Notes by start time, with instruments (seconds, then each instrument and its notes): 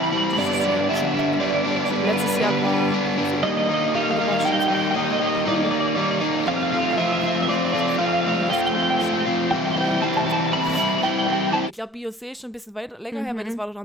Already playing: overdriven electric guitar E3 G3 C4 E4
0.03 clean electric guitar B5
0.10 overdriven electric guitar C4 E4, clean electric guitar B5
0.15 overdriven electric guitar E3 G3, clean electric guitar B5
0.24 clean electric guitar B5
0.33 clean electric guitar B5
0.38 overdriven electric guitar G2 D3 G3 B3 D4, clean electric guitar D5
0.46 clean electric guitar D5
0.54 clean electric guitar D5
0.60 overdriven electric guitar D4, clean electric guitar D5
0.65 overdriven electric guitar G3 B3
0.69 clean electric guitar D5
0.76 clean electric guitar D5
0.84 clean electric guitar D5
0.89 overdriven electric guitar G2 D3 G3 B3 D4, clean electric guitar E5
0.96 clean electric guitar E5
1.05 clean electric guitar E5
1.13 overdriven electric guitar G3 B3 D4, clean electric guitar E5
1.19 clean electric guitar E5
1.26 clean electric guitar E5
1.34 clean electric guitar E5
1.39 overdriven electric guitar D3 G3 B3 D4, clean electric guitar D5
1.47 clean electric guitar D5
1.54 clean electric guitar D5
1.63 overdriven electric guitar G2 D3 G3 B3 D4, clean electric guitar D5
1.71 clean electric guitar D5
1.77 clean electric guitar D5
1.85 clean electric guitar D5
1.90 overdriven electric guitar G2 D3 G3 B3 D4, clean electric guitar B4
1.97 clean electric guitar B4
2.05 clean electric guitar B4
2.13 overdriven electric guitar B3 D4, clean electric guitar B4
2.18 overdriven electric guitar G3, clean electric guitar B4
2.28 clean electric guitar B4
2.37 overdriven electric guitar G2, clean electric guitar B4
2.42 overdriven electric guitar D3 G3 B3 D4, clean electric guitar B4
2.51 clean electric guitar B4
2.59 clean electric guitar B4
2.66 overdriven electric guitar G3 B3 D4, clean electric guitar B4
2.74 clean electric guitar B4
2.81 clean electric guitar B4
2.92 overdriven electric guitar D3 G3 B3 D4
3.18 overdriven electric guitar G2 D3 G3 B3 D4
3.43 overdriven electric guitar D#3 G3 A#3 D#4, clean electric guitar D#5
3.50 clean electric guitar D#5
3.57 clean electric guitar D#5
3.65 overdriven electric guitar D#4, clean electric guitar D#5
3.70 overdriven electric guitar G3 A#3, clean electric guitar D#5
3.81 clean electric guitar D#5
3.88 clean electric guitar D#5
3.94 overdriven electric guitar D#3 G3 A#3 D#4, clean electric guitar F5
4.03 clean electric guitar F5
4.11 clean electric guitar F5
4.18 overdriven electric guitar A#3 D#4, clean electric guitar F5
4.22 overdriven electric guitar G3, clean electric guitar F5
4.31 clean electric guitar F5
4.39 clean electric guitar F5
4.45 overdriven electric guitar D#3 G3 A#3 D#4, clean electric guitar G5
4.52 clean electric guitar G5
4.59 clean electric guitar G5
4.68 overdriven electric guitar G3 A#3 D#4, clean electric guitar G5
4.72 overdriven electric guitar D#3, clean electric guitar G5
4.82 clean electric guitar G5
4.91 overdriven electric guitar D#3, clean electric guitar G5
4.95 overdriven electric guitar G3 A#3 D#4, clean electric guitar D#5
5.05 clean electric guitar D#5
5.12 clean electric guitar D#5
5.19 overdriven electric guitar A#3 D#4, clean electric guitar D#5
5.23 overdriven electric guitar G3
5.27 clean electric guitar D#5
5.35 clean electric guitar D#5
5.45 overdriven electric guitar D#3 G3 A#3 D#4, clean electric guitar D5
5.55 clean electric guitar D5
5.64 clean electric guitar D5
5.70 overdriven electric guitar G3 A#3 D#4, clean electric guitar D5
5.80 clean electric guitar D5
5.88 clean electric guitar D5
5.95 overdriven electric guitar D#3 G3 A#3 D#4, clean electric guitar D5
6.03 clean electric guitar D5
6.11 clean electric guitar D5
6.21 overdriven electric guitar D#3 G3 A#3 D#4
6.47 overdriven electric guitar F3 A3 C4 F4, clean electric guitar F5
6.56 clean electric guitar F5
6.63 clean electric guitar F5
6.71 overdriven electric guitar C4 F4, clean electric guitar F5
6.75 overdriven electric guitar A3, clean electric guitar F5
6.86 clean electric guitar F5
6.93 clean electric guitar F5
6.97 overdriven electric guitar F3 A3 C4 F4, clean electric guitar E5
7.04 clean electric guitar E5
7.13 clean electric guitar E5
7.19 clean electric guitar E5
7.23 overdriven electric guitar A3 C4 F4, clean electric guitar E5
7.34 clean electric guitar E5
7.42 clean electric guitar E5
7.48 overdriven electric guitar F3 A3 C4 F4, clean electric guitar D5
7.56 clean electric guitar D5
7.65 clean electric guitar D5
7.72 overdriven electric guitar A3 C4 F4, clean electric guitar D5
7.76 overdriven electric guitar F3
7.81 clean electric guitar D5
7.89 clean electric guitar D5
7.98 overdriven electric guitar F3 A3 C4 F4, clean electric guitar F5
8.06 clean electric guitar F5
8.13 clean electric guitar F5
8.21 overdriven electric guitar F4, clean electric guitar F5
8.26 overdriven electric guitar A3 C4, clean electric guitar F5
8.36 clean electric guitar F5
8.43 clean electric guitar F5
8.50 overdriven electric guitar F3 A3 C4 F4, clean electric guitar G5
8.59 clean electric guitar G5
8.66 clean electric guitar G5
8.75 overdriven electric guitar A3 C4 F4, clean electric guitar G5
8.82 clean electric guitar G5
8.90 clean electric guitar G5
8.99 overdriven electric guitar F3 A3 C4 F4, clean electric guitar G5
9.06 clean electric guitar G5
9.14 clean electric guitar G5
9.26 overdriven electric guitar F3 A3 C4 F4
9.51 overdriven electric guitar E3 G3 C4 E4, clean electric guitar G5
9.57 clean electric guitar G5
9.66 clean electric guitar G5
9.73 overdriven electric guitar E4, clean electric guitar G5
9.78 overdriven electric guitar G3 C4, clean electric guitar G5
9.89 clean electric guitar G5
9.96 clean electric guitar G5
10.02 overdriven electric guitar E3 G3 C4 E4, clean electric guitar A5
10.08 clean electric guitar A5
10.17 clean electric guitar A5
10.25 overdriven electric guitar C4 E4, clean electric guitar A5
10.29 overdriven electric guitar G3, clean electric guitar A5
10.40 clean electric guitar A5
10.46 clean electric guitar A5
10.52 overdriven electric guitar E3 G3 C4 E4, clean electric guitar B5
10.60 clean electric guitar B5
10.69 clean electric guitar B5
10.75 overdriven electric guitar G3 C4 E4, clean electric guitar B5
10.80 overdriven electric guitar E3, clean electric guitar B5
10.90 clean electric guitar B5
10.98 clean electric guitar B5
11.03 overdriven electric guitar E3 G3 C4 E4, clean electric guitar G5
11.10 clean electric guitar G5
11.19 clean electric guitar G5
11.26 overdriven electric guitar C4 E4, clean electric guitar G5
11.30 overdriven electric guitar G3, clean electric guitar G5
11.41 clean electric guitar G5
11.48 clean electric guitar G5
11.53 overdriven electric guitar E3 G3 C4 E4, clean electric guitar A5
11.61 clean electric guitar A5